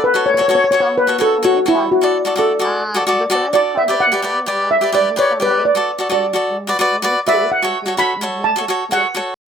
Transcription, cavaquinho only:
\new Staff \with { instrumentName = "Cavaquinho" } { \time 4/4 \key fis \phrygian \tempo 4 = 128 r16 <fis' a' cis''>16 r16 <fis' a' cis''>16 <fis' a' cis''>16 r16 <fis' a' cis''>8 r16 <fis' a' cis''>16 <fis' a' cis''>16 r16 <fis' a' cis''>16 r16 <fis' a' cis''>8 | r16 <fis' a' d''>16 r16 <fis' a' d''>16 <fis' a' d''>16 r16 <fis' a' d''>8 r16 <fis' a' d''>16 <fis' a' d''>16 r16 <fis' a' d''>16 r16 <fis' a' d''>8 | r16 <g' b' d''>16 r16 <g' b' d''>16 <g' b' d''>16 r16 <g' b' d''>8 r16 <g' b' d''>16 <g' b' d''>16 r16 <g' b' d''>16 r16 <g' b' d''>8 | r16 <fis' a' d''>16 r16 <fis' a' d''>16 <fis' a' d''>16 r16 <fis' a' d''>8 r16 <fis' b' d''>16 <fis' b' d''>16 r16 <fis' b' d''>16 r16 <fis' b' d''>8 |
r16 <fis' a' cis''>16 r16 <fis' a' cis''>16 <fis' a' cis''>16 r16 <fis' a' cis''>8 r16 <fis' a' cis''>16 <fis' a' cis''>16 r16 <fis' a' cis''>16 r16 <fis' a' cis''>8 | }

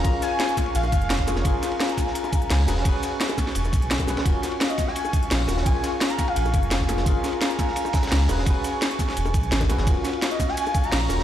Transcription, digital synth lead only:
\new Staff \with { instrumentName = "Digital synth lead" } { \time 4/4 \key ees \minor \tempo 4 = 171 r8 aes''8 r4 f''4. r8 | r1 | r1 | r4 r16 ees''8 aes''8 r4. r16 |
aes''8 r8. bes''16 bes''16 f''8. r4. | r1 | r1 | r4 r16 ees''8 aes''8 r8 bes''8 r16 bes''8 | }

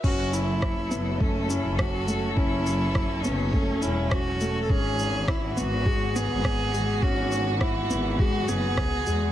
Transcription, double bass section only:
\new Staff \with { instrumentName = "Double bass section" } { \clef bass \time 4/4 \key fis \minor \tempo 4 = 103 fis,,4~ fis,,16 r16 fis,,4 r16 fis,,8 r8. | fis,,4~ fis,,16 r16 fis,,8. r16 e,,16 r4 r16 | gis,,4~ gis,,16 r16 gis,,4 r16 gis,,8 r8. | gis,,4~ gis,,16 r16 gis,,8. r16 fis,,16 r16 cis,16 r16 e,16 r16 | }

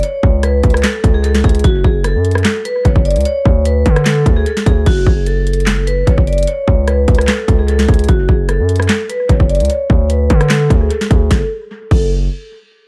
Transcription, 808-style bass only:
\new Staff \with { instrumentName = "808-style bass" } { \clef bass \time 4/4 \key fis \minor \tempo 4 = 149 r8 cis,4 cis,8 r8 cis,4 cis,8 | fis,,8 fis,,8. fis,8. r4 fis,,16 fis,,8 cis,16 | r8 d,4 d4 d,8 r8 d,8 | fis,,8 fis,,2~ fis,,8 fis,,16 fis,,8. |
r8 cis,4 cis,8 r8 cis,4 cis,8 | fis,,8 fis,,8. fis,8. r4 fis,,16 fis,,8 cis,16 | r8 d,4 d4 d,8 r8 d,8 | fis,,16 r4 r16 fis,,4 r4. | }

